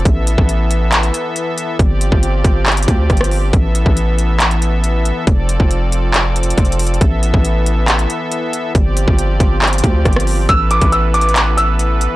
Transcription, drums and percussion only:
0.05 kick, closed hi-hat
0.27 closed hi-hat
0.38 kick
0.49 closed hi-hat
0.71 closed hi-hat
0.92 clap, closed hi-hat
1.03 closed hi-hat
1.14 closed hi-hat
1.36 closed hi-hat
1.58 closed hi-hat
1.79 kick, closed hi-hat
2.01 closed hi-hat
2.12 kick
2.23 closed hi-hat
2.44 kick, closed hi-hat
2.66 clap, closed hi-hat
2.72 closed hi-hat
2.77 closed hi-hat
2.83 closed hi-hat
2.88 kick, closed hi-hat
3.10 kick, cross-stick, closed hi-hat
3.17 cross-stick, closed hi-hat
3.24 closed hi-hat
3.31 open hi-hat
3.53 kick, closed hi-hat
3.75 closed hi-hat
3.86 kick
3.97 closed hi-hat
4.18 closed hi-hat
4.40 clap, closed hi-hat
4.51 closed hi-hat
4.62 closed hi-hat
4.84 closed hi-hat
5.05 closed hi-hat
5.27 kick, closed hi-hat
5.49 closed hi-hat
5.60 kick
5.71 closed hi-hat
5.92 closed hi-hat
6.14 clap, closed hi-hat
6.36 closed hi-hat
6.43 closed hi-hat
6.50 closed hi-hat
6.58 kick, closed hi-hat
6.65 closed hi-hat
6.72 closed hi-hat
6.79 closed hi-hat, open hi-hat
6.87 closed hi-hat
6.94 closed hi-hat
7.01 kick, closed hi-hat
7.23 closed hi-hat
7.34 kick
7.45 closed hi-hat
7.66 closed hi-hat
7.88 clap, closed hi-hat
7.99 closed hi-hat
8.10 closed hi-hat
8.32 closed hi-hat
8.53 closed hi-hat
8.75 kick, closed hi-hat
8.97 closed hi-hat
9.08 kick
9.18 closed hi-hat
9.40 kick, closed hi-hat
9.62 clap, closed hi-hat
9.67 closed hi-hat
9.73 closed hi-hat
9.78 closed hi-hat
9.84 kick, closed hi-hat
10.05 kick, cross-stick, closed hi-hat
10.13 cross-stick, closed hi-hat
10.20 closed hi-hat
10.27 open hi-hat
10.49 kick, closed hi-hat
10.71 closed hi-hat
10.81 kick, closed hi-hat
10.92 closed hi-hat
11.14 closed hi-hat
11.21 closed hi-hat
11.29 closed hi-hat
11.36 clap, closed hi-hat
11.58 closed hi-hat
11.79 closed hi-hat
12.01 closed hi-hat

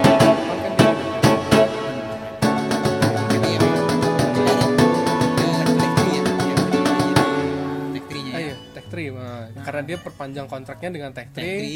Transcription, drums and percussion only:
0.04 pandeiro
0.20 pandeiro
0.79 pandeiro
1.24 pandeiro
1.52 pandeiro
2.42 pandeiro
2.58 pandeiro
2.71 pandeiro
2.85 pandeiro
3.02 pandeiro
3.17 pandeiro
3.30 pandeiro
3.43 pandeiro
3.60 pandeiro
3.76 pandeiro
3.89 pandeiro
4.02 pandeiro
4.19 pandeiro
4.35 pandeiro
4.47 pandeiro
4.61 pandeiro
4.78 pandeiro
4.94 pandeiro
5.07 pandeiro
5.21 pandeiro
5.37 pandeiro
5.53 pandeiro
5.66 pandeiro
5.79 pandeiro
5.97 pandeiro
6.13 pandeiro
6.26 pandeiro
6.40 pandeiro
6.57 pandeiro
6.73 pandeiro
6.86 pandeiro
6.99 pandeiro
7.16 pandeiro

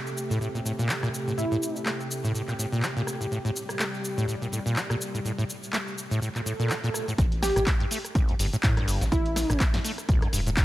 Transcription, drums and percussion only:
0.07 cabasa
0.18 cabasa
0.31 cabasa
0.42 cabasa
0.55 cabasa
0.66 cabasa
0.80 cabasa
0.89 clap, cabasa
1.03 cross-stick, cabasa
1.14 cabasa
1.28 cabasa
1.38 cabasa
1.52 cabasa
1.63 cabasa
1.76 cabasa
1.86 clap, cabasa
2.00 cabasa
2.11 cabasa
2.25 cabasa
2.35 cabasa
2.48 clap, cabasa
2.59 cabasa
2.73 cabasa
2.83 clap, cabasa
2.97 cabasa
3.07 cross-stick, cabasa
3.21 cabasa
3.32 cabasa
3.46 cabasa
3.56 cabasa
3.69 cross-stick, cabasa
3.79 clap, cabasa
3.94 cabasa
4.05 cabasa
4.18 cabasa
4.29 cabasa
4.42 cabasa
4.53 cabasa
4.67 cabasa
4.76 clap, cabasa
4.90 cross-stick, cabasa
5.01 cabasa
5.15 cabasa
5.26 cabasa
5.39 cabasa
5.50 cabasa
5.63 cabasa
5.73 clap, cabasa
5.88 cabasa
5.98 cabasa
6.12 cabasa
6.22 cabasa
6.35 clap, cabasa
6.47 cabasa
6.60 cabasa
6.70 clap, cabasa
6.84 cabasa
6.94 cross-stick, cabasa
7.09 cabasa
7.18 kick, closed hi-hat, cabasa
7.32 closed hi-hat
7.43 cross-stick, snare, open hi-hat, cabasa
7.56 cross-stick, closed hi-hat, cabasa
7.66 kick, clap, closed hi-hat, cabasa
7.80 closed hi-hat
7.91 open hi-hat, cabasa
8.05 cross-stick, closed hi-hat, cabasa
8.15 kick, closed hi-hat, cabasa
8.29 closed hi-hat
8.39 open hi-hat, cabasa
8.53 closed hi-hat, cabasa
8.63 kick, clap, closed hi-hat, cabasa
8.77 cross-stick, closed hi-hat
8.88 open hi-hat, cabasa
9.01 snare, closed hi-hat, cabasa
9.12 kick, closed hi-hat, cabasa
9.26 closed hi-hat
9.36 cross-stick, snare, open hi-hat, cabasa
9.50 cross-stick, closed hi-hat, cabasa
9.60 kick, clap, closed hi-hat, cabasa
9.74 snare, closed hi-hat
9.85 open hi-hat, cabasa
9.98 cross-stick, closed hi-hat, cabasa
10.09 kick, closed hi-hat, cabasa
10.22 cross-stick, closed hi-hat
10.33 open hi-hat, cabasa
10.47 closed hi-hat, cabasa
10.57 kick, clap, closed hi-hat, cabasa

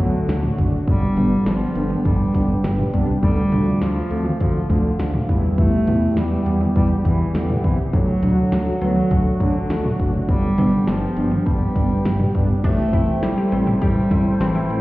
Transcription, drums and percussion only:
0.29 snare, closed hi-hat
0.43 mid tom
0.58 kick, closed hi-hat
0.88 kick, closed hi-hat
1.17 closed hi-hat, mid tom
1.46 snare, closed hi-hat
1.76 closed hi-hat
1.90 mid tom
2.05 kick, closed hi-hat
2.34 kick, closed hi-hat
2.64 snare, closed hi-hat
2.79 mid tom
2.94 kick, closed hi-hat
3.23 kick, closed hi-hat
3.52 closed hi-hat, mid tom
3.82 snare, closed hi-hat
4.11 closed hi-hat
4.26 mid tom
4.40 kick, closed hi-hat
4.70 kick, closed hi-hat
4.99 snare, closed hi-hat
5.14 mid tom
5.29 kick, closed hi-hat
5.58 kick, closed hi-hat
5.87 closed hi-hat, mid tom
6.17 snare, closed hi-hat
6.46 closed hi-hat
6.61 mid tom
6.76 kick, closed hi-hat
7.05 kick, closed hi-hat
7.35 snare, closed hi-hat
7.49 mid tom
7.64 kick, closed hi-hat
7.93 kick, closed hi-hat
8.23 closed hi-hat, mid tom
8.52 snare, closed hi-hat
8.81 closed hi-hat, cowbell
8.96 mid tom
9.11 kick, closed hi-hat
9.40 kick, closed hi-hat
9.70 snare, closed hi-hat
9.85 mid tom
9.99 kick, closed hi-hat
10.29 kick, closed hi-hat
10.58 closed hi-hat, mid tom, cowbell
10.87 snare, closed hi-hat
11.17 closed hi-hat
11.32 mid tom
11.46 kick, closed hi-hat
11.76 kick, closed hi-hat
12.05 snare, closed hi-hat
12.20 mid tom
12.35 kick, closed hi-hat
12.64 kick, closed hi-hat, crash
12.93 kick, closed hi-hat
13.23 snare, closed hi-hat
13.52 closed hi-hat, cowbell
13.67 mid tom
13.82 kick, closed hi-hat
14.11 kick, closed hi-hat
14.41 snare, closed hi-hat
14.70 closed hi-hat

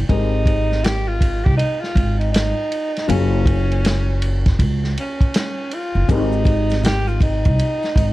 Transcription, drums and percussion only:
0.09 kick, ride
0.46 kick, ride
0.72 snare
0.84 snare, hi-hat pedal, ride
1.21 kick, ride
1.46 kick
1.59 ride
1.84 snare
1.96 kick, ride
2.21 ride
2.34 snare, hi-hat pedal, ride
2.72 ride
2.97 snare, ride
3.09 ride
3.46 kick, ride
3.72 ride
3.85 snare, hi-hat pedal, ride
4.22 ride
4.46 kick, snare, ride
4.59 kick, ride
4.84 snare
4.98 ride
5.21 kick, ride
5.34 snare, hi-hat pedal, ride
5.71 ride
6.09 kick, ride, maracas
6.32 maracas
6.45 kick, ride, maracas
6.70 snare, ride, maracas
6.83 snare, hi-hat pedal, ride, low conga, maracas
7.08 maracas
7.20 kick, ride, low conga, maracas
7.45 kick, ride, maracas
7.59 ride, maracas
7.83 snare, maracas
7.96 kick, ride, maracas

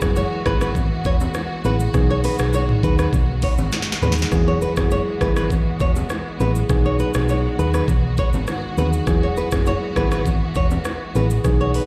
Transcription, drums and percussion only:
0.01 kick, cross-stick, low bongo, shaker
0.16 high bongo, shaker
0.46 kick, cross-stick, high bongo, shaker
0.61 cross-stick, shaker
0.75 kick, low conga, shaker
1.05 kick, shaker
1.20 low bongo, shaker
1.34 cross-stick, high bongo, shaker
1.64 low bongo, low conga, shaker
1.80 shaker
1.94 kick, cross-stick, low conga, shaker
2.24 open hi-hat, low bongo, shaker
2.39 cross-stick, shaker
2.53 high bongo, shaker
2.69 mid tom
2.83 kick, high bongo, shaker
2.99 cross-stick, shaker
3.13 kick, low conga, shaker
3.42 kick, open hi-hat, shaker
3.58 low bongo, shaker
3.72 snare, high bongo, shaker
3.82 snare
3.92 snare
4.02 mid tom, high bongo, low bongo, low conga, shaker
4.12 snare
4.18 shaker
4.22 snare
4.32 kick, cross-stick, low conga, shaker
4.62 shaker
4.76 kick, cross-stick, low bongo, shaker
4.91 high bongo, shaker
5.21 kick, cross-stick, high bongo, shaker
5.36 cross-stick, shaker
5.50 kick, low conga, shaker
5.80 kick, shaker
5.96 low bongo, shaker
6.10 cross-stick, high bongo, shaker
6.40 low bongo, low conga, shaker
6.55 shaker
6.70 kick, cross-stick, low conga, shaker
6.99 shaker
7.14 cross-stick, low bongo, shaker
7.29 high bongo, shaker
7.59 high bongo, shaker
7.74 cross-stick, shaker
7.88 kick, low conga, shaker
8.17 kick, shaker
8.33 low bongo, shaker
8.47 cross-stick, high bongo, shaker
8.78 low bongo, low conga, shaker
8.93 shaker
9.07 kick, cross-stick, low conga, shaker
9.37 shaker
9.52 kick, cross-stick, low bongo, shaker
9.66 high bongo, shaker
9.96 kick, cross-stick, high bongo, shaker
10.11 cross-stick, shaker
10.26 kick, low conga, shaker
10.55 kick, shaker
10.71 low bongo, shaker
10.85 cross-stick, high bongo, shaker
11.15 low bongo, low conga, shaker
11.30 shaker
11.44 kick, cross-stick, low conga, shaker
11.74 open hi-hat, shaker

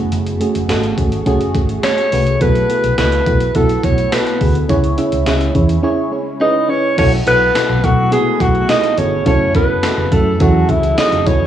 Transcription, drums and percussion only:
0.12 closed hi-hat
0.27 closed hi-hat
0.41 closed hi-hat
0.55 closed hi-hat
0.69 snare, closed hi-hat
0.84 closed hi-hat
0.98 kick, closed hi-hat
1.12 closed hi-hat
1.26 kick, closed hi-hat
1.41 closed hi-hat
1.55 kick, closed hi-hat
1.69 closed hi-hat
1.83 snare, closed hi-hat
1.98 closed hi-hat
2.12 open hi-hat
2.27 closed hi-hat
2.41 kick, closed hi-hat
2.55 closed hi-hat
2.70 closed hi-hat
2.84 closed hi-hat
2.98 snare, closed hi-hat
3.12 closed hi-hat
3.26 kick, closed hi-hat
3.40 closed hi-hat
3.55 kick, closed hi-hat
3.69 closed hi-hat
3.83 kick, closed hi-hat
3.98 closed hi-hat
4.12 snare, closed hi-hat
4.26 closed hi-hat
4.41 kick, open hi-hat
4.55 closed hi-hat
4.69 kick, closed hi-hat
4.84 closed hi-hat
4.98 closed hi-hat
5.12 closed hi-hat
5.26 snare, closed hi-hat
5.41 closed hi-hat
5.55 kick, closed hi-hat
5.69 closed hi-hat
6.98 kick, closed hi-hat, crash
7.26 closed hi-hat
7.55 snare, closed hi-hat, tambourine
7.83 kick, closed hi-hat
8.12 closed hi-hat
8.40 kick, closed hi-hat
8.55 closed hi-hat
8.69 snare, closed hi-hat, tambourine
8.84 closed hi-hat
8.98 closed hi-hat
9.26 kick, closed hi-hat
9.55 kick, closed hi-hat
9.83 snare, closed hi-hat, tambourine
10.12 kick, closed hi-hat
10.40 kick, closed hi-hat
10.69 kick, closed hi-hat
10.83 closed hi-hat
10.98 snare, closed hi-hat, tambourine
11.12 closed hi-hat
11.26 kick, closed hi-hat

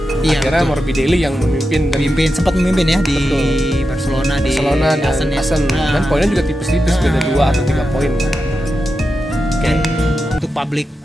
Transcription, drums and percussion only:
0.09 darbuka ka, darbuka tek, claves, shaker
0.29 open hi-hat, darbuka tek, shaker
0.42 finger snap, kick, open hi-hat, darbuka tek, shaker
0.61 darbuka ka, darbuka dum
0.76 shaker
0.95 open hi-hat, claves, shaker
1.08 kick, open hi-hat, shaker
1.41 darbuka tek, darbuka dum, shaker
1.61 open hi-hat, darbuka ka, shaker
1.74 kick, open hi-hat, claves, shaker
1.93 finger snap
2.07 darbuka ka, shaker
2.26 open hi-hat, shaker
2.40 kick, open hi-hat, shaker
2.59 claves
2.73 darbuka ka, darbuka tek, shaker
2.92 open hi-hat, darbuka tek, shaker
3.05 finger snap, kick, open hi-hat, darbuka tek, shaker
3.25 darbuka ka, darbuka dum
3.38 claves, shaker
3.58 open hi-hat, shaker
3.72 kick, open hi-hat, shaker
4.05 darbuka ka, shaker
4.24 open hi-hat, claves, shaker
4.38 kick, open hi-hat, shaker
4.57 finger snap
4.71 shaker
4.90 open hi-hat, shaker
5.04 kick, open hi-hat, claves, shaker
5.36 darbuka ka, darbuka tek, shaker
5.56 open hi-hat, darbuka tek, shaker
5.69 finger snap, kick, open hi-hat, darbuka tek, shaker
5.88 darbuka ka, darbuka dum, claves
6.03 shaker
6.22 open hi-hat, shaker
6.36 kick, open hi-hat, shaker
6.67 darbuka tek, darbuka dum, claves, shaker
6.88 open hi-hat, darbuka ka, shaker
7.02 kick, open hi-hat, shaker
7.21 finger snap
7.35 darbuka ka, shaker
7.54 open hi-hat, claves, shaker
7.67 kick, open hi-hat, shaker
8.00 darbuka ka, darbuka tek, shaker
8.20 open hi-hat, darbuka tek, claves, shaker
8.33 finger snap, kick, open hi-hat, darbuka tek, shaker
8.52 darbuka ka, darbuka dum
8.67 shaker
8.86 open hi-hat, shaker
8.99 kick, open hi-hat, claves, shaker
9.32 darbuka ka, shaker
9.52 open hi-hat, shaker
9.65 kick, open hi-hat, shaker
9.85 finger snap, claves
9.98 shaker
10.18 open hi-hat, shaker
10.31 kick, open hi-hat, shaker

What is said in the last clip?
Iya, akhirnya betul. Morbidelli yang memimpin dan memimpin sempat memimpin ya di Barcelona, Barcelona di dan Asen ya. Asen Ah. dan poinnya juga tipis-tipis beda dua atau tiga poin dan untuk publik